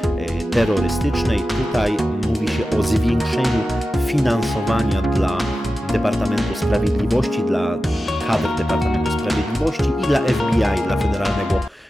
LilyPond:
<<
  \new Staff \with { instrumentName = "Clean electric guitar" } { \time 4/4 \key ees \minor \tempo 4 = 123 r1 | r1 | r1 | r1 |
r8 des''16 r8 bes'16 r16 bes'16 ges'8 bes'16 r4 r16 | r8 des''16 r8 bes'16 r16 aes'8 r16 aes'16 r16 f'8. r16 | }
  \new Staff \with { instrumentName = "Synth keys" } { \time 4/4 \key ees \minor << { r1 | r2 r8 bes''8 ges''4 | r1 | r1 |
r1 | r1 | } \\ { <ces' f' aes'>4 r8 <ces' f' aes'>8 r16 <ces' f' aes'>4~ <ces' f' aes'>16 r8 | <bes ees' ges'>4 r8 <bes ees' ges'>4 r16 <bes ees' ges'>4 r16 | <aes des' f'>4 r8 <aes des' f'>8 r16 <aes des' f'>4~ <aes des' f'>16 r8 | <bes des' f'>4 r8 <bes des' aes'>4 r16 <bes des' aes'>4 r16 |
<bes ees' ges'>8 r16 <bes ees' ges'>8. r16 <bes ees' ges'>4. r8. | <des' f' aes'>8 r16 <des' f' aes'>16 r16 <des' f' bes'>4. r4 r16 | } >> }
  \new Staff \with { instrumentName = "Analog synth pad" } { \time 4/4 \key ees \minor <f f' aes' ces''>1 | <ees ees' ges' bes'>1 | <des des' f' aes'>1 | <aes bes>1 |
<ees bes ges' f''>1 | <des aes bes>1 | }
  \new Staff \with { instrumentName = "FM bass" } { \clef bass \time 4/4 \key ees \minor f,,16 r16 f,,16 r16 f,,16 r16 f,,16 f,,16 r16 f,,16 f,,16 r16 aes,,16 r16 f,,16 r16 | ees,16 r16 ees,16 r16 ees,16 r16 ees,16 ees,16 r16 ees,16 ees,16 r16 des,16 r16 ces,16 r16 | des,16 r16 des,16 r16 des,16 r16 des,16 des,16 r16 des,16 des,16 r16 ces,16 r16 bes,,16 r16 | bes,,16 r16 bes,,16 r16 bes,,16 r16 bes,,16 bes,,16 r16 bes,,16 bes,,16 r4 r16 |
ees,16 r16 ees,16 r16 ees,16 r16 ees,16 ees,16 r16 ees,16 ees,16 r16 des,16 r16 aes,,16 r16 | des,16 r16 des,16 r16 des,16 r16 des,16 des,16 r16 des,16 des,16 r16 bes,,16 r16 f,,16 r16 | }
  \new DrumStaff \with { instrumentName = "Drums" } \drummode { \time 4/4 <hh bd>8 hh16 hh16 <hh sn>8 hh16 hh16 <hh bd>8 <hh bd>16 hh16 <hc hh sn>8 hh16 hh16 | hh8 hh16 hh16 <hh sn>8 hh16 hh16 <hh bd>8 hh16 hh16 <hc hh sn>8 hh16 hh16 | <hh bd>8 hh16 hh16 <hh sn>8 hh16 hh16 <hh bd>8 <hh bd>16 hh16 <hc hh sn>8 hh16 hh16 | hh8 hh16 hh16 <hh sn>8 <hh bd>16 hh16 <hh bd>8 hh16 hh16 r4 |
<cymc hh bd>8 hh16 hh16 <hh sn>8 hh16 hh16 <hh bd>8 hh16 hh16 <hc hh sn>8 hh16 hh16 | <hh bd>8 hh16 hh16 <hh sn>8 <hh bd>16 hh16 hh8 <hh bd>16 hh16 <hc hh sn>8 <hh bd>16 hh16 | }
>>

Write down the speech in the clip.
y, terrorystycznej. Tutaj mówi się o zwiększeniu finansowania dla Departamentu Sprawiedliwości, dla mm, kadr Departamentu Sprawiedliwości i dla FBI, dla Federalnego